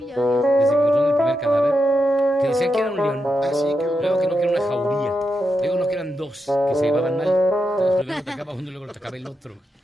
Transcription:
0.16 B2
0.43 C#4
0.69 D4
1.19 E4
1.45 D4
1.71 C#4
2.48 B3
2.74 A3
2.98 G#3
3.24 C#3
3.51 D3
3.77 E3
4.03 F#3
4.30 F3
4.58 G#3
4.85 G#3
5.41 F#3
6.48 C#3
6.73 D3
6.99 E3
7.25 F#3
7.51 G#3
7.78 F#3

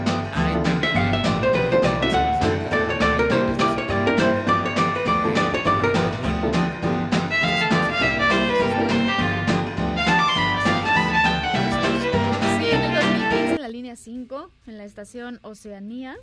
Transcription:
Already playing: G1 A3 B3 D4 F4 G4
0.06 D3 F3 B3 D4 G4, snare, hi-hat pedal, ride
0.24 ride
0.35 D2 D3 F3 B3 D4 G4, ride
0.54 A3 B3 D4 F4 A4
0.64 D3 F3 B3 D4 G4, snare, hi-hat pedal, ride
0.83 E5, ride
0.94 G1 D3 F3 B3 D4 G4 F5, ride
1.13 E5
1.23 A1 D3 F3 B3 D4 G4 D5, snare, hi-hat pedal, ride
1.43 C5
1.53 B1 D3 F3 B3 D4 G4 B4, ride
1.71 A3 B3 D4 F4 G4 C5
1.82 C2 D3 F3 B3 D4 G4 D5, snare, hi-hat pedal, ride
2.00 A3 C4 D4 E4 F#4 E5, ride
2.11 D2 D3 A3 C4 F#4 A4 F#5, ride
2.41 F#2 D3 A3 C4 D4 E4 F#4 A4, snare, hi-hat pedal, ride
2.60 ride
2.71 E2 D3 A3 C4 F#4 A4 D5, ride
2.90 C#5
3.00 D2 D3 A3 C4 F#4 A4 D5, snare, hi-hat pedal, ride
3.19 A#4
3.29 C2 C3 G3 A#3 C4 D4 E4 G4 C5, snare, ride
3.48 kick
3.59 C3 G3 A#3 E4 G4 D5, snare, hi-hat pedal, ride
3.78 C#5
3.88 G2 C3 G3 A#3 E4 G4 D5, ride
4.06 A#3 C4 D4 E4 G4 A#4
4.17 C3 G3 A#3 E4 G4 C5, snare, hi-hat pedal, ride
4.36 ride
4.46 G1 D3 F3 A3 B3 D4 F4 G4 D5, ride
4.66 C#5
4.76 D3 F3 B3 D4 G4 D5, snare, hi-hat pedal, ride
4.95 B4, ride
5.05 D2 D3 F3 B3 D4 G4 D5, ride
5.24 A3 B3 D4 F4 A4, ride
5.35 D3 F3 B3 D4 G4 D5, snare, hi-hat pedal, ride
5.53 C#5, ride
5.64 G1 D3 F3 A3 B3 D4 F4 G4 D5, ride
5.84 A#4
5.94 D3 F3 B3 D4 G4 B4, snare, hi-hat pedal, ride
6.12 snare
6.23 D2 D3 F3 B3 D4 G4, ride
6.42 A3 B3 D4 F4 A4
6.53 D3 F3 B3 D4 G4, snare, hi-hat pedal, ride
6.71 ride
6.82 G1 D3 F3 A3 B3 D4 F4 G4, ride
7.12 D3 F3 B3 D4 G4, snare, hi-hat pedal, ride
7.30 E5, ride
7.41 D2 D3 F3 B3 D4 G4 F5, ride
7.61 A4
7.70 D3 F3 A3 B3 D4 F4 G4 D5, snare, hi-hat pedal, ride
7.89 F5, ride
8.00 C2 C3 G3 A#3 C4 D4 E4 G4 E5, ride
8.19 D5
8.30 C3 G3 A#3 E4 G4 C5, snare, hi-hat pedal, ride
8.48 B4, ride
8.59 G1 C3 G3 A#3 E4 G4 A#4, ride
8.71 A4
8.77 A#3 C4 D4 E4 G4 A#4
8.89 C3 G3 A#3 E4 G4 C5, snare, hi-hat pedal, ride
9.07 G4, ride
9.18 G1 D3 F3 B3 D4 F4 G4, ride
9.47 D3 F3 A3 B3 D4 F4 G4, snare, hi-hat pedal, ride
9.66 ride
9.77 D2 D3 F3 B3 D4 G4, ride
9.96 F5
10.06 D3 F3 B3 D4 G4 A5, snare, hi-hat pedal, ride
10.19 D6
10.25 C6, ride
10.35 G1 D3 F3 B3 D4 G4 B5, ride
10.55 D5
10.65 D3 F3 A3 B3 D4 F4 G4 F5, snare, hi-hat pedal, ride
10.75 snare
10.84 A5, snare, ride
10.94 D2 D3 F3 B3 D4 G4 B5, ride
11.12 A5
11.23 D3 F3 B3 D4 G4 G5, snare, hi-hat pedal, ride
11.43 F#5
11.53 C2 C3 G3 A#3 E4 G4 E5, snare, ride
11.72 D5, kick
11.82 C3 G3 A#3 E4 G4 C5, snare, hi-hat pedal, ride
12.01 B4, ride
12.12 G2 C3 G3 A#3 E4 G4 A#4, ride
12.22 snare
12.31 D4, snare
12.41 C3 G3 A#3 E4 G4, snare, hi-hat pedal, ride
12.60 A#4, ride
12.70 C2 C3 G3 A#3 C4 D4 E4 G4 A4, ride
12.90 F4
13.01 C3 G3 A#3 E4 G4, snare, hi-hat pedal, ride
13.19 A4, ride
13.30 G2 C3 G3 A#3 E4 G4 A#4, ride
13.48 A#3 C4 D4 E4 G4

